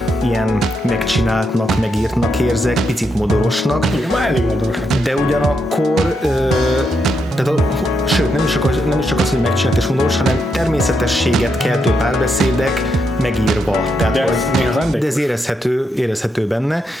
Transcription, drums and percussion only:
0.08 kick loud
0.08 closed hi-hat medium
0.21 closed hi-hat medium
0.35 closed hi-hat medium
0.48 closed hi-hat medium
0.61 kick loud
0.61 snare loud
0.61 clap loud
0.61 closed hi-hat loud
0.75 closed hi-hat medium
0.89 closed hi-hat medium
1.03 closed hi-hat medium
1.15 kick loud
1.15 closed hi-hat medium
1.29 closed hi-hat medium
1.42 closed hi-hat medium
1.56 closed hi-hat soft
1.69 kick loud
1.69 snare loud
1.69 clap medium
1.69 closed hi-hat medium
1.83 closed hi-hat soft
1.96 open hi-hat medium
2.09 closed hi-hat soft
2.23 kick loud
2.23 closed hi-hat medium
2.36 closed hi-hat soft
2.50 closed hi-hat medium
2.63 closed hi-hat medium
2.76 kick loud
2.76 snare loud
2.76 clap medium
2.76 closed hi-hat medium
2.90 closed hi-hat medium
3.03 closed hi-hat medium
3.17 closed hi-hat medium
3.30 kick loud
3.30 closed hi-hat medium
3.44 closed hi-hat medium
3.57 closed hi-hat medium
3.71 closed hi-hat soft
3.83 kick loud
3.83 snare loud
3.83 clap medium
3.83 closed hi-hat medium
3.97 closed hi-hat soft
4.10 open hi-hat medium
4.24 closed hi-hat soft
4.37 kick loud
4.37 closed hi-hat medium
4.50 closed hi-hat soft
4.64 closed hi-hat medium
4.77 closed hi-hat soft
4.90 kick loud
4.90 snare loud
4.90 clap medium
4.90 closed hi-hat loud
5.04 closed hi-hat medium
5.18 closed hi-hat medium
5.31 closed hi-hat medium
5.44 kick loud
5.44 closed hi-hat medium
5.58 closed hi-hat medium
5.71 closed hi-hat medium
5.85 closed hi-hat medium
5.97 kick loud
5.97 snare loud
5.97 clap medium
5.97 closed hi-hat medium
6.11 closed hi-hat soft
6.24 open hi-hat medium
6.38 closed hi-hat medium
6.51 kick loud
6.51 closed hi-hat medium
6.51 crash loud
6.64 closed hi-hat soft
6.78 closed hi-hat medium
6.92 closed hi-hat medium
7.05 kick loud
7.05 snare loud
7.05 clap loud
7.05 closed hi-hat loud
7.18 closed hi-hat medium
7.32 closed hi-hat medium
7.46 closed hi-hat medium
7.58 kick loud
7.58 closed hi-hat medium
7.72 closed hi-hat medium
7.85 closed hi-hat medium
7.99 closed hi-hat soft
8.12 kick loud
8.12 snare loud
8.12 clap medium
8.12 closed hi-hat medium
8.25 closed hi-hat soft
8.39 open hi-hat medium
8.52 closed hi-hat soft
8.65 kick loud
8.65 closed hi-hat medium
8.78 closed hi-hat soft
8.92 closed hi-hat medium
9.05 closed hi-hat medium
9.19 kick loud
9.19 snare loud
9.19 clap medium
9.19 closed hi-hat loud
9.32 closed hi-hat medium
9.46 closed hi-hat medium
9.60 closed hi-hat medium
9.73 kick loud
9.73 closed hi-hat medium
9.86 closed hi-hat medium
10.00 closed hi-hat medium
10.13 closed hi-hat soft
10.26 kick loud
10.26 snare loud
10.26 clap medium
10.26 closed hi-hat medium
10.40 closed hi-hat soft
10.53 open hi-hat medium
10.67 closed hi-hat soft
10.80 kick loud
10.80 closed hi-hat medium
10.93 closed hi-hat medium
11.07 closed hi-hat medium
11.20 closed hi-hat medium
11.33 kick loud
11.33 snare loud
11.33 clap loud
11.33 closed hi-hat loud
11.47 closed hi-hat medium
11.60 closed hi-hat medium
11.74 closed hi-hat medium
11.87 kick loud
11.87 closed hi-hat medium
12.01 closed hi-hat medium
12.14 closed hi-hat medium
12.28 closed hi-hat soft
12.40 kick loud
12.40 snare loud
12.40 clap medium
12.40 closed hi-hat medium
12.54 closed hi-hat soft
12.67 open hi-hat medium
12.80 closed hi-hat medium
12.94 kick loud
12.94 closed hi-hat medium
13.07 closed hi-hat soft
13.21 closed hi-hat medium
13.34 closed hi-hat medium
13.47 kick loud
13.47 snare loud
13.47 clap loud
13.47 closed hi-hat loud
13.61 closed hi-hat medium
13.74 closed hi-hat medium
13.88 closed hi-hat medium
14.01 kick loud
14.01 closed hi-hat medium
14.15 closed hi-hat medium
14.28 closed hi-hat medium
14.42 closed hi-hat medium
14.54 kick loud
14.54 snare loud
14.54 clap medium
14.54 closed hi-hat medium
14.68 closed hi-hat soft
14.81 open hi-hat medium

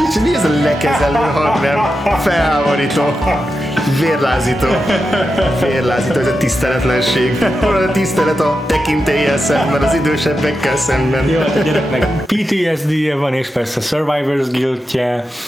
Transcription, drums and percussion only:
0.17 kick medium
0.17 open hi-hat soft
0.43 snare loud
0.43 open hi-hat medium
0.71 open hi-hat soft
0.99 kick loud
0.99 open hi-hat medium
1.28 open hi-hat medium
1.55 snare loud
1.55 open hi-hat medium
1.83 snare soft
1.83 open hi-hat medium
2.10 kick loud
2.10 open hi-hat medium
2.38 kick medium
2.38 open hi-hat soft
2.65 snare medium
2.65 open hi-hat medium
2.94 open hi-hat medium
3.22 kick loud
3.22 open hi-hat medium
3.50 open hi-hat soft
3.77 snare loud
3.77 open hi-hat medium
4.05 open hi-hat soft
4.32 kick loud
4.32 open hi-hat medium
4.59 kick medium
4.59 open hi-hat soft
4.87 snare medium
4.87 open hi-hat medium
5.15 open hi-hat soft
5.42 kick loud
5.42 open hi-hat medium
5.70 open hi-hat medium
5.97 snare loud
5.97 open hi-hat medium
6.25 open hi-hat medium
6.52 kick loud
6.52 open hi-hat medium
6.79 kick medium
6.79 open hi-hat medium
7.07 snare medium
7.07 open hi-hat medium
7.35 open hi-hat medium
7.61 kick loud
7.61 open hi-hat medium
7.89 open hi-hat soft
8.16 snare loud
8.16 open hi-hat medium
8.44 open hi-hat soft
8.71 kick loud
8.71 open hi-hat medium
8.99 kick medium
8.99 open hi-hat soft
9.26 snare medium
9.26 open hi-hat medium
9.54 open hi-hat soft
9.81 kick loud
9.81 open hi-hat medium
10.09 open hi-hat medium
10.37 snare loud
10.37 open hi-hat medium
10.65 open hi-hat medium
10.92 kick loud
10.92 open hi-hat medium
11.19 kick medium
11.19 open hi-hat medium
11.47 snare medium
11.47 open hi-hat medium
11.74 open hi-hat soft
12.01 kick loud
12.01 open hi-hat medium

